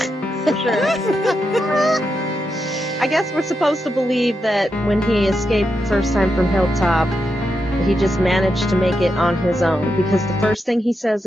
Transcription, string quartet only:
0.00 4.69 D#3 medium
0.00 4.69 G4 medium
0.00 4.69 C5 medium
4.72 9.49 C#3 medium
4.72 9.49 G#3 medium
4.72 9.48 A#3 medium
4.72 9.49 F4 medium
9.52 10.54 D#3 medium
9.52 10.54 C4 medium
9.52 10.54 G4 medium

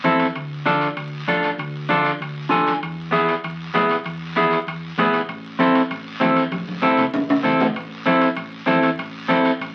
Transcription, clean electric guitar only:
0.04 0.26 C4 medium
0.04 0.26 E4 medium
0.04 0.26 A4 medium
0.66 0.87 D4 medium
0.66 0.88 F4 medium
0.66 0.88 A4 medium
1.28 1.49 D4 medium
1.28 1.49 F4 medium
1.28 1.50 A4 medium
1.89 2.11 D4 medium
1.89 2.11 F4 medium
1.89 2.11 A4 medium
2.49 2.72 D4 medium
2.49 2.72 F4 medium
2.49 2.72 A4 medium
2.49 2.79 G#5 medium
3.11 3.34 B3 medium
3.11 3.34 E4 medium
3.11 3.34 G#4 medium
3.74 3.96 B3 medium
3.74 3.96 E4 medium
3.74 3.96 G#4 medium
4.36 4.58 B3 medium
4.36 4.58 E4 medium
4.36 4.58 G#4 medium
4.98 5.20 B3 medium
4.98 5.20 E4 medium
4.98 5.20 G#4 medium
5.59 5.81 C4 medium
5.59 5.81 E4 medium
5.59 5.81 A4 medium
6.20 6.42 C4 medium
6.20 6.42 E4 medium
6.20 6.43 A4 medium
6.82 7.04 C4 medium
6.82 7.04 E4 medium
6.82 7.04 A4 medium
7.43 7.65 C4 medium
7.43 7.66 E4 medium
7.43 7.66 A4 medium
8.06 8.27 C4 medium
8.06 8.28 E4 medium
8.06 8.28 A4 medium
8.66 8.88 C4 medium
8.66 8.89 E4 medium
8.66 8.89 A4 medium
9.28 9.50 C4 medium
9.28 9.51 E4 medium
9.28 9.51 A4 medium

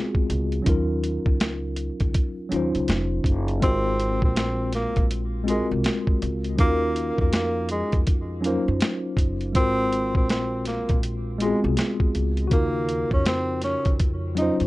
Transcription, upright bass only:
0.30 0.60 C#2 medium
0.67 1.17 D#2 medium
1.26 1.88 C#2 medium
2.01 2.12 C#2 medium
2.52 2.71 D#2 medium
2.75 2.86 C#2 medium
2.89 3.20 F1 medium
3.24 3.63 F#1 medium
3.63 4.23 G#1 medium
4.23 4.85 A#1 medium
4.97 5.59 A#1 medium
5.71 5.83 C2 medium
6.22 6.53 C#2 medium
6.59 7.10 D#2 medium
7.19 7.81 F2 medium
7.93 8.55 F2 medium
8.68 8.79 F#2 medium
9.17 9.56 F#1 medium
9.56 10.15 G#1 loud
10.15 10.77 A#1 medium
10.90 11.52 A#1 medium
11.64 11.75 C2 loud
12.15 12.46 C#2 medium
12.52 13.02 D#2 medium
13.11 13.74 F2 medium
13.86 14.48 F2 medium
14.61 14.67 F#2 medium

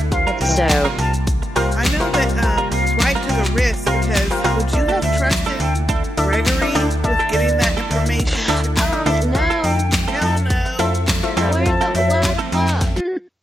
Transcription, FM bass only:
0.00 0.27 D2 loud
0.41 0.84 C2 medium
0.98 1.42 C2 loud
1.56 2.00 C2 medium
2.14 2.57 C2 loud
2.71 3.15 C2 medium
3.29 3.73 C2 loud
3.87 4.30 C2 loud
4.44 4.88 C2 loud
5.02 5.46 D2 medium
5.60 6.04 D2 loud
6.18 6.61 D2 medium
6.75 7.19 D2 loud
7.33 7.77 D2 medium
7.91 8.34 D2 loud
8.48 8.92 D2 medium
9.06 9.50 D2 loud
9.64 10.07 F2 loud
10.21 10.65 F2 loud
10.79 11.23 F2 medium
11.37 11.80 F2 loud
11.95 12.38 F2 medium
12.52 12.96 F2 loud

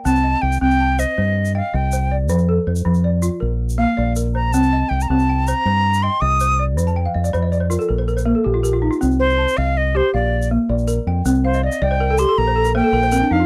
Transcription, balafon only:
0.00 0.24 G5 medium
0.05 0.43 C4 medium
0.24 0.80 D#5 medium
0.42 0.99 G5 medium
0.61 0.99 C4 medium
0.80 1.36 A5 medium
0.99 1.17 C5 medium
1.18 1.74 C5 medium
1.55 1.72 D#5 medium
1.55 2.11 G5 medium
1.74 2.30 D#5 medium
1.93 2.30 C5 medium
2.11 2.48 D5 medium
2.30 2.67 F3 medium
2.49 3.04 A4 medium
2.67 3.23 C5 medium
2.85 3.23 F3 medium
3.04 3.60 D5 medium
3.22 3.41 F4 medium
3.40 3.97 A#4 medium
3.78 4.16 A#3 medium
3.78 4.34 F5 medium
3.97 4.53 D5 medium
4.16 4.54 A#4 medium
4.35 4.72 C5 medium
4.54 4.91 C4 medium
4.73 5.29 D#5 medium
4.91 5.28 G5 medium
5.10 5.47 C4 medium
5.29 5.85 G5 medium
5.48 5.65 C5 medium
5.66 6.22 C5 medium
6.03 6.21 D#5 medium
6.03 6.59 G5 medium
6.22 6.78 D#5 medium
6.41 6.78 C5 medium
6.59 6.96 D5 medium
6.77 7.15 F3 medium
6.87 7.04 A5 medium
6.96 7.14 G5 medium
7.06 7.23 F5 medium
7.14 7.32 D#5 medium
7.24 7.42 D5 medium
7.33 7.71 F3 medium
7.33 7.51 C5 medium
7.42 7.60 D#5 medium
7.52 7.70 D5 medium
7.60 7.78 C5 medium
7.70 7.89 F4 medium
7.70 7.87 A#4 medium
7.79 7.97 A4 medium
7.89 8.06 A#4 medium
7.98 8.16 C5 medium
8.08 8.24 A#4 medium
8.17 8.35 C5 medium
8.26 8.64 A#3 medium
8.26 8.44 A#4 medium
8.35 8.53 A4 medium
8.44 8.62 G4 medium
8.54 8.72 F4 medium
8.63 8.81 G4 medium
8.63 9.01 A#4 medium
8.73 8.89 F4 medium
8.82 9.00 D#4 medium
8.91 9.09 F4 medium
9.01 9.39 C4 medium
9.38 9.95 A5 medium
9.57 9.94 D#5 medium
9.95 10.14 G4 medium
10.14 10.70 F5 medium
10.51 10.88 A#3 medium
10.69 11.26 D5 medium
10.88 11.25 A#4 medium
11.07 11.45 G5 medium
11.26 11.63 C4 medium
11.45 11.62 F5 medium
11.55 11.71 D#5 medium
11.64 11.81 D5 medium
11.72 11.81 D#5 medium
11.82 11.99 D5 medium
11.82 12.19 D#5 medium
11.91 12.08 C5 medium
12.00 12.18 A#4 medium
12.10 12.28 A4 medium
12.19 12.37 G4 medium
12.29 12.46 A4 medium
12.39 12.56 A#4 medium
12.47 12.65 C5 medium
12.56 12.74 A4 medium
12.65 12.83 A#4 medium
12.75 13.12 A#3 medium
12.75 12.92 C5 medium
12.84 13.02 A4 medium
12.93 13.11 A#4 medium
13.03 13.20 C5 medium
13.12 13.30 C4 medium
13.12 13.46 A#4 medium
13.21 13.39 D4 medium
13.31 13.46 D#4 medium
13.40 13.46 F4 medium

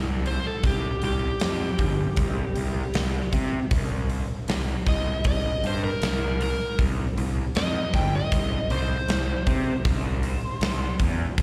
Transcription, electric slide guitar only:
0.27 0.45 C5 medium
0.47 0.64 A4 medium
0.66 1.02 G4 medium
1.05 3.30 G4 medium
4.88 5.25 D#5 medium
5.27 5.64 D#5 medium
5.67 5.84 C5 medium
5.84 6.39 A#4 medium
6.43 6.79 A#4 loud
7.57 7.93 D#5 loud
7.95 8.13 G5 medium
8.15 8.70 D#5 medium
8.71 10.97 C5 medium

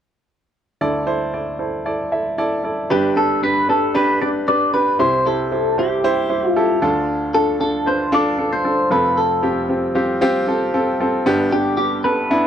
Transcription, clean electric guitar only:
2.91 3.15 G4 medium
3.17 3.41 A4 medium
3.43 3.67 B4 medium
3.70 3.95 A4 medium
3.96 4.21 B4 medium
4.22 4.29 D5 loud
4.48 4.73 D5 medium
4.74 4.99 B4 medium
5.00 5.26 C5 medium
5.27 5.79 A4 medium
5.79 6.49 G4 medium
6.49 6.79 F4 medium
7.34 7.60 A4 medium
7.61 7.87 A4 loud
7.87 8.11 C5 medium
8.14 8.52 D5 loud
8.53 8.89 C5 loud
8.92 9.18 B4 medium
9.17 9.66 A4 medium
11.52 11.76 G4 medium
11.77 12.05 G4 medium
12.04 12.47 B4 medium

